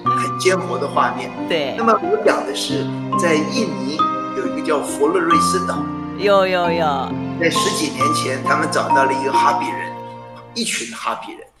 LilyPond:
<<
  \new Staff \with { instrumentName = "Celesta" } { \time 6/8 \key bes \major \tempo 4. = 45 d'''2 r4 | r8 c'''4 ees'''4 r8 | d'''4. a''4 c'''8 | d'''8 c'''8 bes''8 bes''4. | }
  \new Staff \with { instrumentName = "String section" } { \time 6/8 \key bes \major << { <b, f' b'>2. | <ees' c''>2. | <d' bes'>4. <f' a'>4. | <d' c''>2. | } \\ { g2.~ | g2. | f4. g4. | bes2. | } >> }
  \new Staff \with { instrumentName = "Felt piano" } { \time 6/8 \key bes \major r2 g''16 f''16 d''8 | r2. | r2. | r2. | }
  \new Staff \with { instrumentName = "Felt piano" } { \time 6/8 \key bes \major b,8 f8 b8 d'8 b8 d'8 | c8 g8 c'8 ees'8 c'8 ees'8 | f,8 d8 d'8 f,8 c8 a8 | bes,8 f8 d'8 f'4. | }
>>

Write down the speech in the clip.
很鲜活的画面。对。那么我讲的是在印尼有一个叫佛罗瑞斯岛，有有有，在十几年前，他们找到了一个哈比人，一群哈比人，